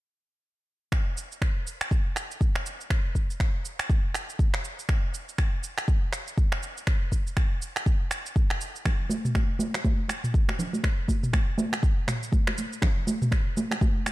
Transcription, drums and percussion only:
0.92 finger snap medium
0.92 kick loud
0.92 shaker soft
1.17 shaker medium
1.32 shaker soft
1.42 finger snap medium
1.42 kick loud
1.42 shaker soft
1.67 shaker medium
1.81 finger snap medium
1.81 shaker soft
1.91 kick loud
1.91 shaker soft
2.16 finger snap medium
2.16 shaker medium
2.31 shaker soft
2.41 kick loud
2.41 shaker soft
2.56 finger snap medium
2.66 shaker medium
2.81 shaker soft
2.90 finger snap medium
2.90 kick loud
2.90 shaker soft
3.15 kick medium
3.15 shaker medium
3.30 shaker soft
3.40 finger snap medium
3.40 kick loud
3.40 shaker soft
3.65 shaker medium
3.79 finger snap medium
3.79 shaker medium
3.90 kick loud
3.90 shaker soft
4.14 finger snap medium
4.14 shaker medium
4.30 shaker medium
4.39 kick loud
4.39 shaker soft
4.54 finger snap medium
4.64 shaker medium
4.79 shaker medium
4.89 finger snap medium
4.89 kick loud
4.89 shaker soft
5.14 shaker medium
5.29 shaker medium
5.38 finger snap medium
5.38 kick loud
5.38 shaker soft
5.64 shaker medium
5.78 finger snap medium
5.78 shaker medium
5.88 kick loud
5.88 shaker soft
6.13 finger snap medium
6.13 shaker medium
6.28 shaker medium
6.38 kick loud
6.38 shaker soft
6.52 finger snap medium
6.63 shaker medium
6.77 shaker medium
6.87 finger snap medium
6.87 kick loud
6.87 shaker soft
7.12 kick medium
7.12 shaker medium
7.27 shaker medium
7.37 finger snap medium
7.37 kick loud
7.37 shaker soft
7.62 shaker medium
7.76 finger snap medium
7.76 shaker medium
7.86 kick loud
7.86 shaker soft
8.11 finger snap medium
8.11 shaker medium
8.26 shaker medium
8.36 kick loud
8.36 shaker soft
8.50 finger snap medium
8.61 shaker medium
8.76 shaker medium
8.85 finger snap medium
8.85 kick loud
8.85 muted conga medium
8.85 low conga medium
8.85 shaker soft
9.09 high conga medium
9.09 shaker medium
9.25 mid tom medium
9.25 shaker medium
9.35 finger snap medium
9.35 kick loud
9.35 muted conga soft
9.35 high conga medium
9.35 shaker soft
9.59 high conga loud
9.59 shaker medium
9.74 finger snap medium
9.74 muted conga soft
9.74 shaker soft
9.85 kick loud
9.85 high conga loud
9.85 shaker soft
10.08 finger snap medium
10.08 muted conga soft
10.08 shaker medium
10.24 mid tom medium
10.24 shaker medium
10.34 kick loud
10.34 shaker soft
10.48 finger snap medium
10.48 muted conga soft
10.48 high conga medium
10.59 low conga medium
10.59 shaker medium
10.73 high conga medium
10.73 shaker soft
10.84 finger snap medium
10.84 kick loud
10.84 muted conga medium
10.84 shaker soft
11.08 kick medium
11.08 high conga medium
11.08 shaker medium
11.23 mid tom medium
11.23 shaker soft
11.33 finger snap medium
11.33 kick loud
11.33 muted conga soft
11.33 high conga medium
11.33 shaker soft
11.58 high conga loud
11.58 shaker medium
11.73 finger snap medium
11.73 muted conga soft
11.73 shaker soft
11.83 kick loud
11.83 shaker soft
12.07 finger snap medium
12.07 mid tom medium
12.07 muted conga soft
12.07 shaker medium
12.23 shaker medium
12.32 kick loud
12.32 high conga medium
12.32 shaker soft
12.47 finger snap medium
12.47 muted conga soft
12.58 high conga medium
12.58 shaker medium
12.73 shaker soft
12.82 finger snap medium
12.82 kick loud
12.82 muted conga medium
12.82 low conga medium
12.82 shaker soft
13.07 high conga medium
13.07 shaker medium
13.22 mid tom loud
13.22 shaker soft
13.31 finger snap medium
13.31 kick loud
13.31 muted conga soft
13.31 high conga medium
13.31 shaker soft
13.57 high conga loud
13.57 shaker medium
13.71 finger snap medium
13.71 muted conga medium
13.71 shaker soft
13.81 kick loud
13.81 high conga loud
13.81 shaker soft
14.06 finger snap medium
14.06 muted conga soft
14.06 shaker medium

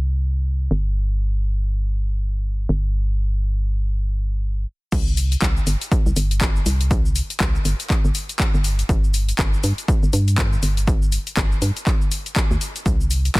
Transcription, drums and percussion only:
4.92 kick loud
4.92 closed hi-hat medium
4.92 crash loud
4.92 shaker soft
5.07 shaker soft
5.17 open hi-hat loud
5.17 shaker medium
5.32 closed hi-hat medium
5.32 shaker soft
5.42 kick loud
5.42 clap loud
5.42 closed hi-hat medium
5.42 shaker soft
5.57 shaker soft
5.67 open hi-hat loud
5.67 shaker medium
5.81 closed hi-hat medium
5.81 shaker soft
5.92 kick loud
5.92 closed hi-hat medium
5.92 shaker soft
6.06 shaker soft
6.16 open hi-hat loud
6.16 shaker medium
6.31 closed hi-hat medium
6.31 shaker soft
6.41 kick loud
6.41 clap loud
6.41 closed hi-hat medium
6.41 shaker soft
6.56 shaker soft
6.66 open hi-hat loud
6.66 shaker medium
6.81 closed hi-hat medium
6.81 shaker soft
6.91 kick loud
6.91 closed hi-hat medium
6.91 shaker soft
7.06 shaker soft
7.16 open hi-hat loud
7.16 shaker medium
7.30 closed hi-hat medium
7.30 shaker soft
7.40 kick loud
7.40 clap loud
7.40 closed hi-hat medium
7.40 shaker soft
7.55 shaker soft
7.65 open hi-hat loud
7.65 shaker medium
7.80 closed hi-hat medium
7.80 shaker soft
7.90 kick loud
7.90 clap medium
7.90 closed hi-hat medium
7.90 shaker soft
8.05 shaker soft
8.15 open hi-hat loud
8.15 shaker medium
8.29 closed hi-hat medium
8.29 shaker soft
8.40 kick loud
8.40 clap loud
8.40 closed hi-hat medium
8.40 shaker soft
8.54 shaker soft
8.64 open hi-hat loud
8.64 shaker medium
8.79 closed hi-hat medium
8.79 shaker soft
8.89 kick loud
8.89 closed hi-hat medium
8.89 shaker soft
9.04 shaker soft
9.14 open hi-hat loud
9.14 shaker medium
9.29 closed hi-hat medium
9.29 shaker soft
9.39 kick loud
9.39 clap loud
9.39 closed hi-hat soft
9.39 shaker soft
9.54 shaker soft
9.64 open hi-hat loud
9.64 shaker medium
9.78 closed hi-hat medium
9.78 shaker soft
9.88 kick loud
9.88 closed hi-hat soft
9.88 shaker soft
10.03 shaker soft
10.13 open hi-hat loud
10.13 shaker medium
10.28 closed hi-hat medium
10.28 shaker soft
10.38 kick loud
10.38 clap loud
10.38 closed hi-hat soft
10.38 shaker soft
10.53 shaker soft
10.63 open hi-hat loud
10.63 shaker medium
10.77 closed hi-hat medium
10.77 shaker soft
10.87 kick loud
10.87 closed hi-hat medium
10.87 shaker soft
11.02 shaker soft
11.12 open hi-hat loud
11.12 shaker medium
11.27 closed hi-hat medium
11.27 shaker soft
11.37 kick loud
11.37 clap loud
11.37 closed hi-hat medium
11.37 shaker soft
11.52 shaker soft
11.62 open hi-hat loud
11.62 shaker medium
11.77 closed hi-hat medium
11.77 shaker soft
11.87 kick loud
11.87 clap medium
11.87 closed hi-hat soft
11.87 shaker soft
12.02 shaker soft
12.12 open hi-hat loud
12.12 shaker medium
12.26 closed hi-hat medium
12.26 shaker soft
12.36 kick loud
12.36 clap loud
12.36 closed hi-hat medium
12.36 shaker soft
12.51 shaker soft
12.61 open hi-hat loud
12.61 shaker medium
12.76 closed hi-hat medium
12.76 shaker soft
12.86 kick loud
12.86 closed hi-hat soft
12.86 shaker soft
13.01 shaker soft
13.11 open hi-hat loud
13.11 shaker medium
13.25 closed hi-hat medium
13.25 shaker soft
13.35 kick loud
13.35 clap loud
13.35 closed hi-hat medium
13.35 shaker soft

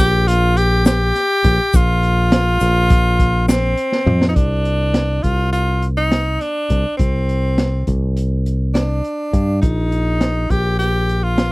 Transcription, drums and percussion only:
0.28 snare soft
0.28 closed hi-hat medium
0.57 closed hi-hat medium
0.85 snare loud
0.85 closed hi-hat medium
0.85 shaker medium
1.15 snare soft
1.15 closed hi-hat medium
1.44 kick medium
1.44 closed hi-hat medium
1.73 kick loud
1.73 closed hi-hat medium
1.73 shaker medium
2.03 closed hi-hat medium
2.32 snare loud
2.32 closed hi-hat medium
2.60 snare soft
2.60 closed hi-hat medium
2.60 shaker soft
2.89 kick loud
2.89 closed hi-hat medium
2.89 shaker soft
3.20 kick medium
3.20 closed hi-hat medium
3.49 snare loud
3.49 closed hi-hat medium
3.49 shaker medium
3.78 closed hi-hat medium
3.92 snare medium
4.07 mid tom medium
4.22 snare medium
4.36 kick medium
4.36 closed hi-hat medium
4.65 closed hi-hat medium
4.94 snare medium
4.94 closed hi-hat medium
5.24 kick medium
5.24 closed hi-hat medium
5.53 closed hi-hat medium
5.82 closed hi-hat medium
6.12 snare medium
6.12 closed hi-hat medium
6.41 snare soft
6.41 closed hi-hat medium
6.70 kick medium
6.70 closed hi-hat medium
6.99 kick loud
6.99 closed hi-hat medium
7.29 closed hi-hat soft
7.58 snare medium
7.58 closed hi-hat medium
7.87 kick medium
7.87 closed hi-hat medium
8.17 closed hi-hat medium
8.46 closed hi-hat medium
8.75 snare medium
8.75 closed hi-hat medium
9.04 closed hi-hat medium
9.34 kick medium
9.34 closed hi-hat medium
9.63 kick medium
9.63 closed hi-hat medium
9.92 closed hi-hat medium
10.21 snare medium
10.21 closed hi-hat medium
10.50 kick medium
10.50 closed hi-hat medium
10.80 snare soft
10.80 closed hi-hat medium
11.09 closed hi-hat medium
11.38 snare loud
11.38 closed hi-hat medium

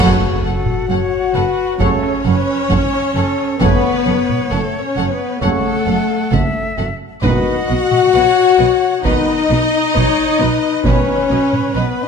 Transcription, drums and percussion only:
0.66 taiko mid medium
1.80 taiko loud
2.03 taiko rim soft
2.70 taiko medium
2.93 taiko rim soft
3.38 taiko rim soft
3.61 taiko loud
4.29 taiko mid medium
5.42 taiko medium
6.32 taiko medium
7.23 taiko loud
7.91 taiko mid medium
9.05 taiko medium
9.95 taiko medium
10.85 taiko loud
11.53 taiko mid medium

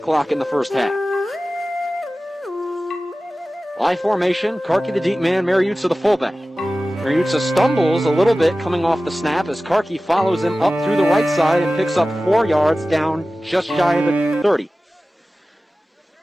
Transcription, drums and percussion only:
1.13 high woodblock soft
2.90 high woodblock medium
4.71 high woodblock soft
5.65 low woodblock soft
6.59 high woodblock medium
8.41 high woodblock soft
10.18 high woodblock medium
11.96 high woodblock soft
13.70 high woodblock medium

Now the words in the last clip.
clock in the first half. I formation, Karki the deep man, Mariutza the fullback. Mariutza stumbles a little bit coming off the snap as Karki follows him up through the right side and picks up four yards down just shy of the 30.